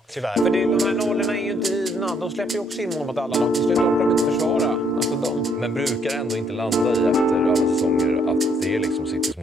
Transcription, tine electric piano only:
0, 0, Header, 1, 2, 480
1, 0, Start_track
1, 0, Tempo, 845070
1, 214, Time_signature, 4, 2, 24, 8
1, 5293, End_track
2, 0, Start_track
2, 0, Title_t, "Tine electric piano"
2, 0, Program_c, 0, 4
2, 205, Note_on_c, 0, 58, 70
2, 210, Note_on_c, 0, 62, 60
2, 215, Note_on_c, 0, 65, 63
2, 217, Note_on_c, 0, 69, 71
2, 315, Control_c, 0, 64, 127
2, 1862, Note_off_c, 0, 58, 0
2, 1864, Note_off_c, 0, 62, 0
2, 1867, Note_off_c, 0, 65, 0
2, 1868, Note_off_c, 0, 69, 0
2, 1895, Note_on_c, 0, 58, 62
2, 1896, Note_on_c, 0, 62, 60
2, 1899, Note_on_c, 0, 65, 60
2, 1904, Note_on_c, 0, 69, 75
2, 2107, Note_off_c, 0, 58, 0
2, 2108, Note_off_c, 0, 62, 0
2, 2109, Note_off_c, 0, 65, 0
2, 2111, Note_off_c, 0, 69, 0
2, 2136, Note_on_c, 0, 58, 77
2, 2139, Note_on_c, 0, 62, 70
2, 2143, Note_on_c, 0, 65, 69
2, 2149, Note_on_c, 0, 69, 86
2, 3788, Note_off_c, 0, 58, 0
2, 3789, Note_off_c, 0, 62, 0
2, 3791, Note_off_c, 0, 65, 0
2, 3794, Note_off_c, 0, 69, 0
2, 3817, Note_on_c, 0, 58, 76
2, 3821, Note_on_c, 0, 62, 67
2, 3822, Note_on_c, 0, 65, 69
2, 3824, Note_on_c, 0, 69, 87
2, 4028, Note_off_c, 0, 58, 0
2, 4030, Note_off_c, 0, 62, 0
2, 4031, Note_off_c, 0, 65, 0
2, 4032, Note_off_c, 0, 69, 0
2, 4051, Note_on_c, 0, 60, 71
2, 4054, Note_on_c, 0, 63, 68
2, 4058, Note_on_c, 0, 67, 72
2, 4062, Control_c, 0, 64, 0
2, 4063, Note_on_c, 0, 69, 83
2, 4161, Control_c, 0, 64, 127
2, 5293, Note_off_c, 0, 60, 0
2, 5293, Note_off_c, 0, 63, 0
2, 5293, Note_off_c, 0, 67, 0
2, 5293, Note_off_c, 0, 69, 0
2, 5293, End_track
0, 0, End_of_file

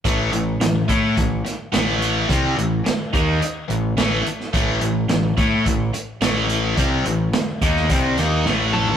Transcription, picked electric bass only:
0, 0, Header, 1, 3, 480
1, 0, Start_track
1, 0, Tempo, 560748
1, 39, Time_signature, 4, 2, 24, 8
1, 7670, End_track
2, 0, Start_track
2, 0, Title_t, "Picked electric bass"
2, 0, Program_c, 0, 34
2, 41, Note_on_c, 0, 33, 87
2, 263, Note_off_c, 0, 33, 0
2, 278, Note_on_c, 0, 33, 77
2, 501, Note_off_c, 0, 33, 0
2, 518, Note_on_c, 0, 33, 77
2, 741, Note_off_c, 0, 33, 0
2, 761, Note_on_c, 0, 45, 95
2, 983, Note_off_c, 0, 45, 0
2, 1007, Note_on_c, 0, 33, 74
2, 1226, Note_off_c, 0, 33, 0
2, 1480, Note_on_c, 0, 33, 81
2, 1925, Note_off_c, 0, 33, 0
2, 1965, Note_on_c, 0, 36, 88
2, 2185, Note_off_c, 0, 36, 0
2, 2200, Note_on_c, 0, 33, 80
2, 2422, Note_off_c, 0, 33, 0
2, 2686, Note_on_c, 0, 39, 101
2, 2905, Note_off_c, 0, 39, 0
2, 3163, Note_on_c, 0, 33, 82
2, 3383, Note_off_c, 0, 33, 0
2, 3395, Note_on_c, 0, 33, 87
2, 3619, Note_off_c, 0, 33, 0
2, 3882, Note_on_c, 0, 33, 91
2, 4102, Note_off_c, 0, 33, 0
2, 4120, Note_on_c, 0, 33, 78
2, 4341, Note_off_c, 0, 33, 0
2, 4355, Note_on_c, 0, 33, 70
2, 4578, Note_off_c, 0, 33, 0
2, 4602, Note_on_c, 0, 45, 97
2, 4822, Note_off_c, 0, 45, 0
2, 4844, Note_on_c, 0, 33, 78
2, 5063, Note_off_c, 0, 33, 0
2, 5320, Note_on_c, 0, 33, 86
2, 5764, Note_off_c, 0, 33, 0
2, 5802, Note_on_c, 0, 36, 87
2, 6022, Note_off_c, 0, 36, 0
2, 6042, Note_on_c, 0, 33, 73
2, 6262, Note_off_c, 0, 33, 0
2, 6521, Note_on_c, 0, 39, 93
2, 6741, Note_off_c, 0, 39, 0
2, 6759, Note_on_c, 0, 36, 85
2, 6980, Note_off_c, 0, 36, 0
2, 7003, Note_on_c, 0, 39, 95
2, 7223, Note_off_c, 0, 39, 0
2, 7238, Note_on_c, 0, 33, 80
2, 7670, Note_off_c, 0, 33, 0
2, 7670, End_track
3, 0, Start_track
3, 0, Title_t, "Muted picked electric bass strokes"
3, 1245, Note_on_c, 9, 29, 40
3, 1330, Note_off_c, 9, 29, 0
3, 2442, Note_on_c, 9, 29, 37
3, 2528, Note_off_c, 9, 29, 0
3, 2922, Note_on_c, 9, 29, 36
3, 3008, Note_off_c, 9, 29, 0
3, 3635, Note_on_c, 9, 29, 38
3, 3720, Note_off_c, 9, 29, 0
3, 5084, Note_on_c, 9, 29, 41
3, 5170, Note_off_c, 9, 29, 0
3, 6289, Note_on_c, 9, 29, 39
3, 6375, Note_off_c, 9, 29, 0
3, 7670, End_track
0, 0, End_of_file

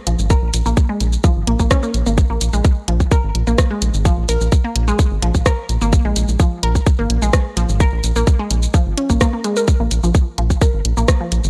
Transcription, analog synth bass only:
0, 0, Header, 1, 2, 480
1, 0, Start_track
1, 0, Tempo, 468750
1, 309, Time_signature, 4, 2, 24, 8
1, 11772, End_track
2, 0, Start_track
2, 0, Title_t, "Analog synth bass"
2, 0, Program_c, 0, 38
2, 70, Note_on_c, 0, 34, 95
2, 154, Note_off_c, 0, 34, 0
2, 195, Note_on_c, 0, 32, 97
2, 353, Note_off_c, 0, 32, 0
2, 435, Note_on_c, 0, 34, 101
2, 512, Note_off_c, 0, 34, 0
2, 550, Note_on_c, 0, 34, 99
2, 634, Note_off_c, 0, 34, 0
2, 675, Note_on_c, 0, 34, 88
2, 752, Note_off_c, 0, 34, 0
2, 1030, Note_on_c, 0, 34, 102
2, 1194, Note_off_c, 0, 34, 0
2, 1394, Note_on_c, 0, 32, 82
2, 1472, Note_off_c, 0, 32, 0
2, 1510, Note_on_c, 0, 34, 97
2, 1594, Note_off_c, 0, 34, 0
2, 1635, Note_on_c, 0, 34, 89
2, 1712, Note_off_c, 0, 34, 0
2, 1989, Note_on_c, 0, 34, 100
2, 2073, Note_off_c, 0, 34, 0
2, 2114, Note_on_c, 0, 32, 101
2, 2272, Note_off_c, 0, 32, 0
2, 2354, Note_on_c, 0, 34, 94
2, 2431, Note_off_c, 0, 34, 0
2, 2469, Note_on_c, 0, 34, 94
2, 2553, Note_off_c, 0, 34, 0
2, 2594, Note_on_c, 0, 34, 91
2, 2671, Note_off_c, 0, 34, 0
2, 2950, Note_on_c, 0, 34, 100
2, 3114, Note_off_c, 0, 34, 0
2, 3314, Note_on_c, 0, 32, 86
2, 3391, Note_off_c, 0, 32, 0
2, 3428, Note_on_c, 0, 34, 97
2, 3513, Note_off_c, 0, 34, 0
2, 3554, Note_on_c, 0, 34, 90
2, 3631, Note_off_c, 0, 34, 0
2, 3909, Note_on_c, 0, 34, 96
2, 3993, Note_off_c, 0, 34, 0
2, 4034, Note_on_c, 0, 32, 104
2, 4192, Note_off_c, 0, 32, 0
2, 4274, Note_on_c, 0, 34, 99
2, 4352, Note_off_c, 0, 34, 0
2, 4389, Note_on_c, 0, 34, 100
2, 4473, Note_off_c, 0, 34, 0
2, 4514, Note_on_c, 0, 34, 91
2, 4592, Note_off_c, 0, 34, 0
2, 4869, Note_on_c, 0, 34, 100
2, 5034, Note_off_c, 0, 34, 0
2, 5234, Note_on_c, 0, 32, 86
2, 5312, Note_off_c, 0, 32, 0
2, 5349, Note_on_c, 0, 34, 101
2, 5433, Note_off_c, 0, 34, 0
2, 5475, Note_on_c, 0, 34, 90
2, 5552, Note_off_c, 0, 34, 0
2, 5829, Note_on_c, 0, 34, 94
2, 5913, Note_off_c, 0, 34, 0
2, 5954, Note_on_c, 0, 32, 101
2, 6112, Note_off_c, 0, 32, 0
2, 6194, Note_on_c, 0, 34, 105
2, 6272, Note_off_c, 0, 34, 0
2, 6309, Note_on_c, 0, 34, 100
2, 6393, Note_off_c, 0, 34, 0
2, 6434, Note_on_c, 0, 34, 92
2, 6512, Note_off_c, 0, 34, 0
2, 6789, Note_on_c, 0, 34, 99
2, 6954, Note_off_c, 0, 34, 0
2, 7154, Note_on_c, 0, 32, 86
2, 7231, Note_off_c, 0, 32, 0
2, 7269, Note_on_c, 0, 34, 104
2, 7353, Note_off_c, 0, 34, 0
2, 7394, Note_on_c, 0, 34, 89
2, 7471, Note_off_c, 0, 34, 0
2, 7749, Note_on_c, 0, 34, 96
2, 7833, Note_off_c, 0, 34, 0
2, 7874, Note_on_c, 0, 32, 104
2, 8032, Note_off_c, 0, 32, 0
2, 8115, Note_on_c, 0, 34, 105
2, 8192, Note_off_c, 0, 34, 0
2, 8229, Note_on_c, 0, 34, 96
2, 8313, Note_off_c, 0, 34, 0
2, 8354, Note_on_c, 0, 34, 89
2, 8431, Note_off_c, 0, 34, 0
2, 8709, Note_on_c, 0, 34, 99
2, 8874, Note_off_c, 0, 34, 0
2, 9074, Note_on_c, 0, 32, 86
2, 9151, Note_off_c, 0, 32, 0
2, 9315, Note_on_c, 0, 34, 78
2, 9392, Note_off_c, 0, 34, 0
2, 10034, Note_on_c, 0, 34, 100
2, 10112, Note_off_c, 0, 34, 0
2, 10149, Note_on_c, 0, 34, 98
2, 10233, Note_off_c, 0, 34, 0
2, 10275, Note_on_c, 0, 34, 94
2, 10352, Note_off_c, 0, 34, 0
2, 10630, Note_on_c, 0, 34, 103
2, 10794, Note_off_c, 0, 34, 0
2, 10995, Note_on_c, 0, 32, 87
2, 11072, Note_off_c, 0, 32, 0
2, 11110, Note_on_c, 0, 34, 98
2, 11194, Note_off_c, 0, 34, 0
2, 11235, Note_on_c, 0, 34, 89
2, 11312, Note_off_c, 0, 34, 0
2, 11590, Note_on_c, 0, 34, 100
2, 11674, Note_off_c, 0, 34, 0
2, 11715, Note_on_c, 0, 32, 101
2, 11772, Note_off_c, 0, 32, 0
2, 11772, End_track
0, 0, End_of_file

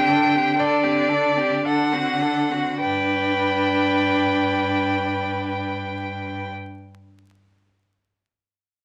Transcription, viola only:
0, 0, Header, 1, 2, 480
1, 0, Start_track
1, 0, Key_signature, 1, "major"
1, 0, Tempo, 978793
1, 286, Tempo, 1048951
1, 766, Tempo, 1142857
1, 1248, Time_signature, 3, 2, 24, 8
1, 2206, Tempo, 1121495
1, 3826, End_track
2, 0, Start_track
2, 0, Title_t, "Viola"
2, 0, Program_c, 0, 41
2, 0, Note_on_c, 0, 60, 90
2, 47, Note_on_c, 0, 62, 81
2, 54, Note_off_c, 0, 60, 0
2, 171, Note_on_c, 0, 60, 80
2, 178, Note_off_c, 0, 62, 0
2, 289, Note_off_c, 0, 60, 0
2, 291, Note_on_c, 0, 62, 89
2, 403, Note_on_c, 0, 60, 81
2, 410, Note_off_c, 0, 62, 0
2, 516, Note_on_c, 0, 62, 85
2, 523, Note_off_c, 0, 60, 0
2, 641, Note_on_c, 0, 60, 76
2, 648, Note_off_c, 0, 62, 0
2, 765, Note_off_c, 0, 60, 0
2, 767, Note_on_c, 0, 62, 81
2, 891, Note_on_c, 0, 60, 74
2, 897, Note_off_c, 0, 62, 0
2, 1008, Note_on_c, 0, 62, 72
2, 1015, Note_off_c, 0, 60, 0
2, 1128, Note_on_c, 0, 60, 67
2, 1134, Note_off_c, 0, 62, 0
2, 1245, Note_off_c, 0, 60, 0
2, 1247, Note_on_c, 0, 62, 95
2, 2809, Note_off_c, 0, 62, 0
2, 3826, End_track
0, 0, End_of_file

